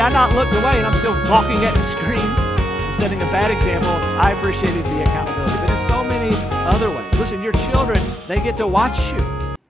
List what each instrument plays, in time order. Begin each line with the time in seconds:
Already playing: clean electric guitar C4, steel-string acoustic guitar F4
0.08 picked electric bass C#2, steel-string acoustic guitar C#3 F3 G#3 D#4 F4, clean electric guitar C#4 G#4, trumpet C#5, hi-hat pedal, ride
0.30 steel-string acoustic guitar G#3 D#4 F4, clean electric guitar C#4 A#4, kick, ride
0.42 picked electric bass C#2
0.51 picked electric bass C#2, steel-string acoustic guitar F3 G#3 D#4 F4, clean electric guitar C#4 G#4, glockenspiel F6, snare, ride
0.71 picked electric bass C#3, steel-string acoustic guitar G#3 D#4 F4, clean electric guitar C4 G#4, glockenspiel C#6, kick, ride
0.91 steel-string acoustic guitar C#3 F3 G#3 D#4 F4, clean electric guitar F4 C#5, glockenspiel C#6, kick, snare
1.03 snare
1.12 picked electric bass C#2, steel-string acoustic guitar G#3 D#4 F4
1.24 snare
1.32 picked electric bass C#2, steel-string acoustic guitar F3 G#3 D#4, trumpet D#5, snare
1.36 steel-string acoustic guitar F4
1.54 picked electric bass F#1, steel-string acoustic guitar A#3 C#4 G#4, clean electric guitar C#4 A#4, snare
1.65 snare
1.74 steel-string acoustic guitar F#3 A#3 C#4 G#4, clean electric guitar C#4 G#4, analog synth pad A#4 F#5 G#5 C#6, trumpet C#5, kick, hi-hat pedal, ride
1.95 steel-string acoustic guitar A#3 C#4 G#4, clean electric guitar C#4 A#4, ride
2.07 picked electric bass F#1
2.15 picked electric bass F#1, steel-string acoustic guitar F#3 A#3 C#4, clean electric guitar C#4 G#4, trumpet G#4, snare, ride
2.19 steel-string acoustic guitar G#4
2.37 picked electric bass F#2, steel-string acoustic guitar A#3 C#4 G#4, clean electric guitar D#4 C5, kick, ride
2.57 steel-string acoustic guitar F#3 A#3 C#4 G#4, clean electric guitar C#4 A#4, trumpet F#4, kick, ride
2.78 picked electric bass F#1, steel-string acoustic guitar A#3 C#4 G#4, ride
2.98 picked electric bass F#1, steel-string acoustic guitar F#3 A#3 C#4 G#4, snare, ride
3.18 picked electric bass F#1, clean electric guitar C4 G#4, steel-string acoustic guitar C#4 G#4, trumpet A#4, open hi-hat, ride
3.23 steel-string acoustic guitar A#3
3.41 picked electric bass F#1, steel-string acoustic guitar F#3 A#3 C#4 G#4, clean electric guitar C#4 G#4, trumpet A#4, hi-hat pedal, ride
3.61 steel-string acoustic guitar A#3 C#4 G#4, clean electric guitar C#4 A#4, kick, ride
3.71 picked electric bass F#1
3.81 picked electric bass F#1, steel-string acoustic guitar F#3 A#3 C#4, clean electric guitar C#4 G#4, trumpet G#4, snare, ride
3.85 steel-string acoustic guitar G#4
4.02 picked electric bass F#2, steel-string acoustic guitar A#3 C#4 G#4, clean electric guitar D#4 C5, ride
4.21 steel-string acoustic guitar F#3 A#3 C#4, clean electric guitar C#4 A#4, trumpet F#4, kick, ride
4.26 steel-string acoustic guitar G#4
4.43 picked electric bass F#1, steel-string acoustic guitar A#3 C#4 G#4, ride
4.64 picked electric bass F#1, steel-string acoustic guitar F#3 A#3 C#4 G#4, snare, ride
4.85 picked electric bass F#1, steel-string acoustic guitar A#3 C#4 G#4, clean electric guitar C4 G#4, open hi-hat, ride
5.05 picked electric bass F#1, steel-string acoustic guitar F#3 A#3 D#4, clean electric guitar D#4 G#4, trumpet F#4, analog synth pad A#4 D#5 D#6, kick, hi-hat pedal, ride
5.09 steel-string acoustic guitar F#4
5.26 steel-string acoustic guitar A#3 D#4 F#4, clean electric guitar C#4 A#4, trumpet G#4, ride
5.37 picked electric bass F#1
5.46 picked electric bass F#1, steel-string acoustic guitar F#3 A#3 D#4 F#4, clean electric guitar D#4 G#4, snare, ride
5.67 picked electric bass F#2, steel-string acoustic guitar A#3 D#4 F#4, clean electric guitar D#4 C5, trumpet A#4, kick, ride
5.88 steel-string acoustic guitar F#3 A#3 D#4 F#4, clean electric guitar D#4 A#4, kick, ride
6.09 picked electric bass F#1, steel-string acoustic guitar A#3 D#4 F#4, snare, ride
6.29 picked electric bass F#1, steel-string acoustic guitar F#3 A#3 D#4 F#4, snare, ride
6.50 picked electric bass F#1, steel-string acoustic guitar A#3 D#4 F#4, clean electric guitar C4 G#4, trumpet G#4, open hi-hat, ride
6.70 picked electric bass F#1, steel-string acoustic guitar F#3 A#3 D#4 F#4, trumpet F#4, kick, snare, crash
7.11 picked electric bass F#1, steel-string acoustic guitar F#3 A#3 D#4 F#4, kick, snare
7.52 picked electric bass F#1, steel-string acoustic guitar F#3 A#3 D#4 F#4, clean electric guitar D#4 A#4, kick, snare
7.73 picked electric bass F#1, steel-string acoustic guitar A#3 D#4 F#4, clean electric guitar D#4 A#4, kick, snare
7.94 picked electric bass F#1, steel-string acoustic guitar F#3 A#3 D#4 F#4, clean electric guitar A#3 F#4, kick, snare, crash
8.35 picked electric bass C#2, steel-string acoustic guitar C#3 F3 G#3 D#4, clean electric guitar C#4 G#4, kick, closed hi-hat
8.55 steel-string acoustic guitar F3 G#3 D#4, clean electric guitar C#4 A#4, closed hi-hat
8.68 picked electric bass C#2
8.76 picked electric bass C#2, steel-string acoustic guitar C#3 F3 G#3 D#4, clean electric guitar C#4 G#4, trumpet F4, snare, closed hi-hat
8.96 picked electric bass C#2, steel-string acoustic guitar F3 G#3 D#4, clean electric guitar D#4 C5, kick, closed hi-hat
9.17 picked electric bass C#2, steel-string acoustic guitar C#3 F3 G#3 D#4, clean electric guitar C#4 A#4, trumpet G#4, kick, closed hi-hat
9.38 picked electric bass C#2, steel-string acoustic guitar F3 G#3 D#4, closed hi-hat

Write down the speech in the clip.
I not looked away and I'm still gawking at the screen, I'm setting a bad example. I appreciated the accountability. But in so many other ways. Listen, your children, they get to watch you.